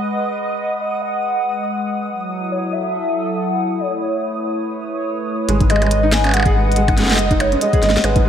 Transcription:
Already playing: G#3 B4 D#5 F#5 D#6
0.80 D#5
1.02 F#5
2.08 F#3
2.26 E4
2.51 C#5
2.67 A4
2.72 E5
3.36 F#5
3.78 A3 C#5
4.18 C#5
4.26 B4
5.49 G#1 G#3 D#6, closed hi-hat
5.60 G#2 D#5, kick, closed hi-hat
5.70 G#3 D#5, closed hi-hat, percussion blips
5.76 percussion blips
5.82 G#3, closed hi-hat, percussion blips
5.86 percussion blips
5.91 G#3 F#5, closed hi-hat
6.03 D#4
6.12 D#4 G#5, snare, closed hi-hat
6.24 C#4, closed hi-hat, percussion blips
6.27 percussion blips
6.29 percussion blips
6.31 closed hi-hat, percussion blips
6.34 G#3 F#5, percussion blips
6.37 percussion blips
6.40 percussion blips
6.43 G#4, kick, closed hi-hat, percussion blips
6.55 G#3
6.67 G#3
6.72 closed hi-hat
6.76 G#3, closed hi-hat
6.88 G#2, kick, closed hi-hat, percussion blips
6.98 F#1 G#3, snare, closed hi-hat
7.01 snare
7.04 snare
7.06 snare
7.09 G#3, snare, closed hi-hat
7.12 snare, closed hi-hat
7.14 snare, closed hi-hat
7.16 snare, closed hi-hat
7.19 G#3 D#5, closed hi-hat
7.31 D#4, kick, closed hi-hat
7.40 D#4 C#5, closed hi-hat, percussion blips
7.52 C#4, closed hi-hat
7.61 G#3 D#5, closed hi-hat
7.73 G#4, kick, closed hi-hat
7.83 G#1 G#3 D#5, snare, closed hi-hat
7.90 snare
7.95 G#3, snare
8.04 G#1 G#3 B4, closed hi-hat, percussion blips
8.16 G#2, kick, closed hi-hat

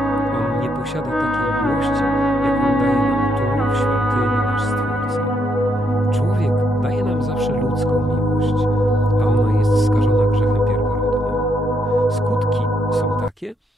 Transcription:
Already playing: G#1 G#2 B3 C#4 B4
1.02 D#4
1.67 C#4
3.60 B3

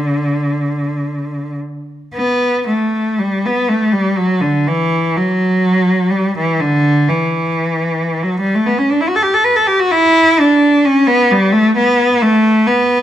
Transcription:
Already playing: D3
2.15 B3
2.68 A3
3.19 G3
3.46 B3
3.69 A3
3.92 G3
4.18 F#3
4.41 D3
4.67 E3
5.17 F#3
6.10 G3
6.38 E3
6.61 D3
7.09 E3
8.23 F#3
8.40 G3
8.55 A3
8.66 B3
8.78 C#4
8.90 D4
9.01 E4
9.09 F#4
9.16 A4
9.23 G4
9.34 A4
9.44 B4
9.56 A4
9.67 G4
9.79 F#4
9.92 E4
10.40 D4
10.85 C#4
11.07 B3
11.31 G3
11.53 A3
11.76 B3
12.22 A3
12.67 B3

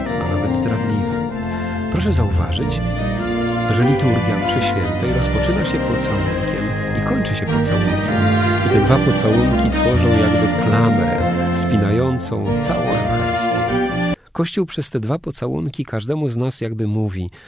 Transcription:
0.05 F1 F2 D3 F3 A#3 A#4 D5 F5 A#5
0.24 D4 D5 F5 A#5
0.47 C4 A#4 C5 F5 A#5
0.66 F1 F2 D3 F3 A#3 A#4 C5 D5 F5 A#5
0.89 A#4 F5 A#5
1.09 A#4 D5 F5 A#5
1.30 F1 F2 C3 F3 A3 A4 C5 F5 A5
1.46 F2
1.51 C5 F5 A5
1.61 F2
1.69 F2 A4 F5 A5
1.78 F2
1.85 F2
1.93 F1 F2 C5 F5 A5
2.00 F2
2.07 F2
2.14 F2 A4 F5 A5
2.23 F2
2.30 F2
2.37 F2 C5 F5 A5
2.44 F2
2.57 A#1 F2 D3 F3 A#3 D4 A#4 D5 F5
2.77 F3 D4 D5
2.98 G3 D#4 D#5
3.18 A#1 A#3 F4 F5
3.80 G1 G2 B3 G4 B4 G5
4.00 F3 D4 D5
4.41 G1 B3 F4 F5
4.61 A3 F4 F5
4.82 G3 D#4 D#5
5.02 C2 D#3 F3 A#3 D4 A#4 D5 D#5
5.64 C2 D#3 C4 C5
6.25 G#1 G#2 G#3 G#4
6.86 G#1
7.47 G1 G2 A#2 D#3 A#3 G4 A#4
7.68 F3 D4 D5
7.88 G3 D#4 D#5
8.09 G1 A3 F4 F5
8.69 C2 G3 C4 G4 G5
8.90 F3 D4 D5
9.31 C2 G3 D#4 D#5
9.52 A3 F4 F5
9.72 G3 D#4 D#5
9.93 F2 F3 A#3 D4 F4 A#4 D5 F5
10.56 F2 D3 A#3 A#4
11.20 F2 F3 A3 C4 A4 C5
11.83 F2 A3
12.04 C4
12.26 D4
12.45 A#1 D3 A#3 A#4 D5 F5
12.66 A#1 F3 D4 D5
12.86 A#1 F2 F3 G3 A#3 D4 D#4 D#5
13.07 A#1 A#3 F4 F5
13.29 A#1
13.49 A#1 F2 F3 A#3 D4
13.69 B1 B3 G4 G5
13.89 B1 F3 D4 D5
14.11 B1 B2 G3

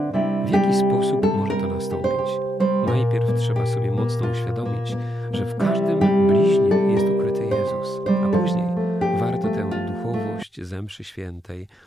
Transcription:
Already playing: D3 C4
0.13 C3 G3 E4 G4
0.53 G3 G4
1.22 G3 A4
1.50 A#4
1.91 G4
2.04 C5
2.19 G4
2.60 G3 C5
2.86 A#2 A#4
3.28 A#3
3.56 G4
3.97 A#3
4.23 F4
4.65 A#3
4.92 A#3
5.33 A#3
5.59 C3 G3 E4 G4
6.01 G3 G4
6.29 E4
6.71 G3 A4
6.97 A#4
7.51 C5
7.67 G4
8.06 G3 C5
8.33 F3 A4
8.76 A3
9.01 G4
9.44 A3
9.71 F4
10.14 A3

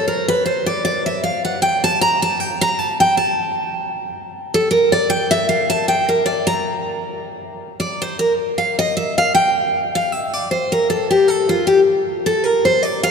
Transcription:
0.08 A#4
0.28 B4
0.46 C5
0.66 D5
0.85 D5
1.06 E5
1.24 F5
1.45 F#5
1.62 G5
1.84 A5
2.01 A#5
2.22 A5
2.40 G5
2.61 A#5
2.79 A5
3.00 G5
3.17 A5
4.54 A4
4.71 A#4
4.92 D5
5.10 G5
5.31 E5
5.49 F5
5.70 A5
5.88 G5
6.09 A#4
6.26 D5
6.47 A#5
7.80 D5
8.02 C5
8.19 A#4
8.58 F5
8.79 D#5
8.97 E5
9.18 F5
9.35 G5
9.95 F5
10.12 E5
10.33 D5
10.51 C5
10.72 A#4
10.90 A4
11.11 G4
11.28 A4
11.49 F4
11.67 G4
12.26 A4
12.44 A#4
12.65 C5
12.83 D5
13.03 F5

